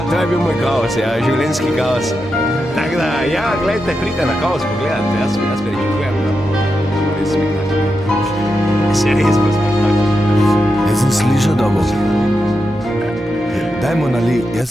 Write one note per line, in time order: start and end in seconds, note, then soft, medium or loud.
0.00 1.24 A#2 medium
0.00 0.08 A#3 medium
0.00 0.09 D4 medium
0.00 0.09 A#4 medium
0.00 1.24 F5 medium
0.00 1.24 G#5 medium
0.00 0.09 A#5 loud
0.00 1.24 C6 medium
0.06 1.21 G#1 medium
0.06 1.21 G#2 medium
0.06 1.19 F3 medium
0.06 0.24 F3 medium
0.06 0.42 A#3 medium
0.06 0.46 C4 medium
0.06 0.25 D4 medium
0.06 0.42 D4 medium
0.06 1.21 F4 medium
0.06 0.42 A#4 medium
0.06 0.25 A#4 medium
0.06 1.20 D5 loud
0.06 1.18 D5 medium
0.06 1.18 A#5 medium
0.06 0.18 A#5 medium
0.06 1.17 D6 loud
0.44 0.82 A#3 medium
0.44 0.80 A#3 medium
0.44 0.62 D4 medium
0.44 0.81 D4 medium
0.44 0.63 A#4 medium
0.44 0.81 A#4 medium
0.48 0.64 F3 medium
0.48 0.56 A#5 medium
0.82 1.00 F3 medium
0.82 1.21 G#3 medium
0.82 0.97 A#3 medium
0.82 1.17 A#3 medium
0.82 0.96 D4 medium
0.82 0.99 D4 medium
0.82 1.18 D4 medium
0.82 0.96 A#4 medium
0.82 1.00 A#4 medium
0.82 1.18 A#4 medium
0.82 0.93 A#5 medium
1.20 2.32 G1 medium
1.20 1.57 G2 medium
1.20 2.32 G2 medium
1.20 5.76 D#3 medium
1.20 1.38 G3 medium
1.20 2.34 A#3 medium
1.20 1.38 D#4 medium
1.20 3.44 G4 medium
1.20 1.37 A#4 medium
1.20 2.34 D#5 loud
1.20 2.32 D#5 medium
1.20 2.31 A#5 medium
1.20 1.31 A#5 medium
1.20 2.31 D#6 loud
1.58 1.76 G3 medium
1.58 1.92 A#3 medium
1.58 1.92 D#4 medium
1.58 1.75 D#4 medium
1.58 1.74 A#4 medium
1.58 1.93 A#4 medium
1.58 1.69 A#5 medium
1.94 2.14 G3 medium
1.94 2.29 A#3 medium
1.94 2.11 A#3 medium
1.94 2.30 D#4 medium
1.94 2.10 D#4 medium
1.94 2.14 D#4 medium
1.94 2.30 A#4 medium
1.94 2.10 A#4 medium
1.94 2.12 A#4 medium
1.99 2.07 A#5 medium
2.32 3.47 D#2 medium
2.32 2.51 G3 medium
2.32 2.67 A#3 medium
2.32 2.71 C4 medium
2.32 2.67 D#4 medium
2.32 2.51 D#4 medium
2.32 2.67 A#4 medium
2.32 2.49 A#4 medium
2.32 3.43 F5 medium
2.32 3.45 F5 loud
2.32 3.42 F6 loud
2.37 2.45 A#5 medium
2.71 2.87 G3 medium
2.71 3.06 A#3 medium
2.71 3.10 A#3 medium
2.71 3.06 D#4 medium
2.71 2.89 D#4 medium
2.71 3.06 A#4 medium
2.71 2.88 A#4 medium
2.71 2.82 A#5 medium
3.09 3.27 G3 medium
3.09 3.43 A#3 medium
3.09 3.24 A#3 medium
3.09 3.47 D4 medium
3.09 3.43 D#4 medium
3.09 3.23 D#4 medium
3.09 3.27 D#4 medium
3.09 3.25 A#4 medium
3.09 3.43 A#4 medium
3.09 3.23 A#4 medium
3.13 3.21 A#5 medium
3.44 4.62 F1 loud
3.44 3.84 F2 medium
3.44 4.62 F2 medium
3.44 4.62 C4 medium
3.44 3.85 G#4 medium
3.44 3.62 C5 medium
3.44 4.58 D#5 loud
3.44 4.62 D#5 loud
3.44 4.57 C6 medium
3.44 4.57 D#6 loud
3.49 3.65 F3 medium
3.49 3.66 C4 medium
3.49 3.57 G#5 medium
3.84 4.00 F3 medium
3.84 4.19 C4 medium
3.84 4.23 D#4 medium
3.84 4.20 F4 medium
3.84 4.20 G#4 medium
3.84 4.00 C5 medium
3.84 3.96 G#5 medium
3.89 4.05 C4 medium
4.22 4.38 F3 medium
4.22 4.57 C4 medium
4.22 4.36 C4 medium
4.22 4.58 F4 medium
4.22 4.36 F4 medium
4.22 4.58 F4 medium
4.22 4.58 G#4 medium
4.22 4.37 G#4 medium
4.22 4.40 C5 medium
4.26 4.42 C4 medium
4.26 4.36 G#5 medium
4.60 5.76 G#1 medium
4.60 5.76 G#2 medium
4.60 4.76 F3 medium
4.60 5.00 A#3 medium
4.60 4.95 C4 medium
4.60 5.72 F4 medium
4.60 4.95 F4 medium
4.60 4.95 G#4 medium
4.60 4.78 C5 medium
4.60 5.75 D5 loud
4.60 5.72 D5 loud
4.60 5.71 D6 loud
4.64 4.81 C4 medium
4.64 4.72 G#5 medium
4.97 5.14 F3 medium
4.97 5.38 G#3 medium
4.97 5.33 C4 medium
4.97 5.33 F4 medium
4.97 5.33 G#4 medium
4.97 5.16 C5 medium
5.02 5.19 C4 medium
5.02 5.11 G#5 medium
5.34 5.53 F3 medium
5.34 5.70 C4 medium
5.34 5.49 C4 medium
5.34 5.70 F4 medium
5.34 5.49 F4 medium
5.34 5.70 G#4 medium
5.34 5.51 G#4 medium
5.38 5.76 C4 medium
5.38 5.56 C4 medium
5.38 5.55 C5 medium
5.38 5.48 G#5 medium
5.72 8.04 G1 medium
5.72 6.12 G2 loud
5.72 8.04 G2 medium
5.72 5.92 G3 medium
5.72 8.06 D#4 medium
5.72 6.89 C5 loud
5.72 6.88 C6 loud
5.76 6.90 G3 medium
5.76 6.14 D#4 medium
5.76 5.93 D#4 medium
5.76 5.93 A#4 medium
5.76 6.89 C5 medium
5.76 5.85 G5 medium
6.11 6.30 G3 medium
6.11 6.48 A#3 medium
6.11 6.52 A#3 medium
6.11 6.48 D#4 medium
6.11 6.30 D#4 medium
6.11 6.48 G4 medium
6.11 6.30 A#4 medium
6.11 6.23 G5 medium
6.51 6.70 G3 medium
6.51 6.88 A#3 medium
6.51 6.67 A#3 medium
6.51 6.93 D4 medium
6.51 6.87 D#4 medium
6.51 6.69 D#4 medium
6.51 6.67 D#4 medium
6.51 6.88 G4 medium
6.51 6.66 G4 medium
6.51 6.69 A#4 medium
6.55 6.64 G5 medium
6.89 7.31 F3 medium
6.89 7.07 G3 medium
6.89 7.26 A#3 medium
6.89 7.27 D#4 medium
6.89 11.58 D#4 medium
6.89 7.09 D#4 medium
6.89 7.27 G4 medium
6.89 8.07 A#4 loud
6.89 7.09 A#4 medium
6.89 8.05 G5 medium
6.89 8.04 A#5 loud
6.94 8.05 A#4 medium
6.94 7.02 G5 medium
7.29 7.70 D#3 medium
7.29 7.48 G3 medium
7.29 7.65 A#3 medium
7.29 7.65 D#4 medium
7.29 7.47 D#4 medium
7.29 7.66 G4 medium
7.29 7.48 A#4 medium
7.29 7.41 G5 medium
7.68 7.86 G3 medium
7.68 8.08 G3 medium
7.68 8.03 A#3 medium
7.68 7.84 A#3 medium
7.68 8.04 D#4 medium
7.68 7.86 D#4 medium
7.68 7.84 D#4 medium
7.68 8.04 G4 medium
7.68 7.83 G4 medium
7.68 7.87 A#4 medium
7.68 7.79 G5 medium
8.06 12.80 G#1 loud
8.06 8.44 G#2 medium
8.06 12.79 G#2 medium
8.06 9.17 F3 medium
8.06 9.19 F3 medium
8.06 9.18 D#4 medium
8.06 8.44 F4 medium
8.06 9.18 F4 loud
8.06 9.18 G#4 medium
8.06 9.19 B4 loud
8.06 9.18 G#5 medium
8.06 9.19 B5 loud
8.10 9.19 B4 loud
8.10 9.19 G#5 loud
8.43 8.79 F3 medium
8.43 8.79 D#4 medium
8.43 8.80 F4 medium
8.43 8.82 G4 medium
8.82 9.17 F3 medium
8.82 9.18 D#4 medium
8.82 9.18 F4 medium
8.82 9.18 G#4 medium
9.19 9.60 D#3 medium
9.19 9.56 F3 medium
9.19 11.53 F3 medium
9.19 11.54 F3 medium
9.19 9.56 D#4 medium
9.19 11.53 D#4 medium
9.19 11.54 D#4 medium
9.19 9.56 F4 medium
9.19 11.53 F4 medium
9.19 10.34 G#4 medium
9.19 11.53 G#4 medium
9.19 10.37 D#5 loud
9.19 11.53 G#5 medium
9.24 10.35 D#5 medium
9.24 10.36 B5 medium
9.24 10.35 D#6 loud
9.59 9.94 F3 medium
9.59 9.98 F3 medium
9.59 9.95 D#4 medium
9.59 9.95 F4 medium
9.97 10.33 F3 medium
9.97 10.37 G3 medium
9.97 10.34 D#4 medium
9.97 10.34 F4 medium
10.36 10.76 G#2 medium
10.36 11.54 G#3 medium
10.36 11.57 D#4 medium
10.36 10.77 C5 loud
10.36 10.75 C5 medium
10.36 10.75 G#5 medium
10.36 10.75 C6 loud
10.75 11.13 F3 medium
10.75 11.13 D#4 medium
10.75 11.13 F4 medium
10.75 11.16 B4 medium
10.75 11.15 B5 medium
10.79 11.15 B4 medium
11.15 11.54 F3 medium
11.15 11.54 D#4 medium
11.15 11.54 F4 medium
11.15 11.57 G4 medium
11.15 11.56 G4 medium
11.15 11.55 G5 medium
11.55 11.98 F3 medium
11.55 12.81 F3 medium
11.55 11.95 F3 medium
11.55 12.81 F3 medium
11.55 12.81 B3 medium
11.55 12.80 D#4 medium
11.55 11.96 D#4 medium
11.55 12.82 D#4 medium
11.55 12.83 F4 medium
11.55 12.81 F4 medium
11.55 11.95 F4 medium
11.55 12.81 G#4 medium
11.55 12.82 G#4 medium
11.55 12.81 G#4 medium
11.55 12.81 F5 medium
11.55 12.81 G#5 medium
11.55 12.80 G#5 medium
11.98 12.41 D#3 medium
11.98 12.37 F3 medium
11.98 12.37 D#4 medium
11.98 12.37 F4 medium
12.41 12.82 F3 medium
12.41 12.80 F3 medium
12.41 12.81 D#4 medium
12.41 12.80 F4 medium
12.83 14.62 A#1 medium
12.83 14.62 A#2 medium
12.83 13.26 A#2 medium
12.83 14.62 F3 medium
12.83 14.62 A#3 medium
12.83 14.62 D#4 medium
12.83 14.62 F4 medium
12.83 14.01 F4 medium
12.83 14.62 F4 medium
12.83 13.27 F4 medium
12.83 14.62 A#4 medium
12.83 14.62 F5 medium
13.27 13.66 F3 medium
13.27 13.66 D#4 medium
13.27 13.67 F4 medium
13.72 14.09 F3 medium
13.72 14.09 D#4 medium
13.72 14.09 F4 medium
14.11 14.50 F3 medium
14.11 14.51 D#4 medium
14.11 14.62 F4 medium
14.11 14.51 F4 medium
14.54 14.62 F3 medium
14.54 14.62 D#4 medium
14.54 14.62 F4 medium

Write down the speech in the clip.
To je bil moj kaos, ja, življenjski kaos. Tako da, ja, gledajte, pridite na kaos pogledati. Jaz, jaz pričakujem, da bo, da bo res spektakel. Se res bo spektakel. ne. Jaz sem slišal, da bo. Dajmo nali, jaz